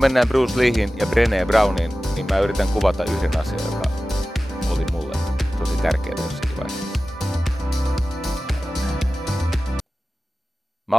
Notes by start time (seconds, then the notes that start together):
Already playing: A3 C4 G4 B4 D5
0.09 closed hi-hat, tambourine
0.22 kick, snare, closed hi-hat, tambourine
0.35 G3 C4 D4 B4, closed hi-hat, tambourine
0.48 A1, open hi-hat, tambourine, high conga
0.61 closed hi-hat, tambourine, low conga
0.74 A1, kick, closed hi-hat, tambourine
0.87 closed hi-hat, tambourine
1.00 E2 G3 C4 D4 B4, open hi-hat, tambourine, low conga
1.13 C2, closed hi-hat, tambourine
1.26 kick, snare, closed hi-hat, tambourine
1.39 A1 G3 C4 D4 B4, closed hi-hat, tambourine
1.52 open hi-hat, tambourine
1.65 G3 C4 D4 B4, closed hi-hat, tambourine, high conga
1.78 kick, closed hi-hat, tambourine
1.91 closed hi-hat, tambourine
2.03 G1 G3 C4 D4 B4, open hi-hat, tambourine
2.16 closed hi-hat, tambourine, low conga
2.29 kick, snare, closed hi-hat, tambourine
2.42 G3 C4 D4 B4, closed hi-hat, tambourine, high conga, low conga
2.55 A1, open hi-hat, tambourine
2.68 open hi-hat, tambourine, high conga
2.81 A1, kick, closed hi-hat, tambourine
2.94 closed hi-hat, tambourine
3.07 E2 G3 C4 D4 B4, open hi-hat, tambourine
3.20 C2, closed hi-hat, tambourine
3.33 kick, snare, closed hi-hat, tambourine
3.46 A1 G3 C4 D4 B4, closed hi-hat, tambourine
3.58 open hi-hat, tambourine
3.71 G3 C4 D4 B4, closed hi-hat, tambourine
3.84 kick, open hi-hat, tambourine
3.98 closed hi-hat, tambourine
4.09 G1 G3 C4 D4 B4, open hi-hat, tambourine
4.23 closed hi-hat, tambourine
4.36 kick, snare, closed hi-hat, tambourine
4.48 G3 C4 D4 B4, closed hi-hat, tambourine
4.61 A1, open hi-hat, tambourine, high conga
4.75 closed hi-hat, tambourine, low conga
4.88 A1, kick, closed hi-hat, tambourine
5.01 closed hi-hat, tambourine
5.13 E2 G3 C4 D4 B4, open hi-hat, tambourine, low conga
5.27 C2, closed hi-hat, tambourine
5.40 kick, snare, closed hi-hat, tambourine
5.52 A1 G3 C4 D4 B4, closed hi-hat, tambourine
5.65 open hi-hat, tambourine
5.78 G3 C4 D4 B4, closed hi-hat, tambourine, high conga
5.91 kick, closed hi-hat, tambourine
6.04 closed hi-hat, tambourine
6.17 E2 G3 C4 D4 B4, open hi-hat, tambourine
6.30 closed hi-hat, tambourine, low conga
6.43 kick, snare, closed hi-hat, tambourine
6.56 G3 C4 D4 B4, closed hi-hat, tambourine, high conga, low conga
6.69 open hi-hat, tambourine
6.82 open hi-hat, tambourine, high conga
6.95 C2 C4 E5, kick, closed hi-hat, tambourine
7.07 closed hi-hat, tambourine
7.20 G2 E3 C4 D4 B4, open hi-hat, tambourine
7.33 E2, closed hi-hat, tambourine
7.46 kick, snare, closed hi-hat, tambourine
7.58 C2 E3 C4 D4 B4, closed hi-hat, tambourine
7.72 open hi-hat, tambourine
7.85 E3 C4 D4 B4, closed hi-hat, tambourine
7.98 kick, open hi-hat, tambourine
8.11 closed hi-hat, tambourine
8.24 G1 E3 C4 D4 B4, open hi-hat, tambourine
8.37 closed hi-hat, tambourine
8.49 kick, snare, closed hi-hat, tambourine
8.62 E3 C4 D4 B4, closed hi-hat, tambourine
8.75 C2, open hi-hat, tambourine, high conga
8.89 closed hi-hat, tambourine, low conga
9.01 C2, kick, closed hi-hat, tambourine
9.14 closed hi-hat, tambourine
9.27 G2 E3 C4 D4 B4, open hi-hat, tambourine, low conga
9.40 E2, closed hi-hat, tambourine
9.53 kick, snare, closed hi-hat, tambourine
9.66 C2 E3 C4 D4 B4, closed hi-hat, tambourine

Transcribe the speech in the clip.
mennään Bruce Leehin ja Brené Browniin, niin mä yritän kuvata yhden asian, joka oli mulle tosi tärkeää jossakin vaiheessa. Mä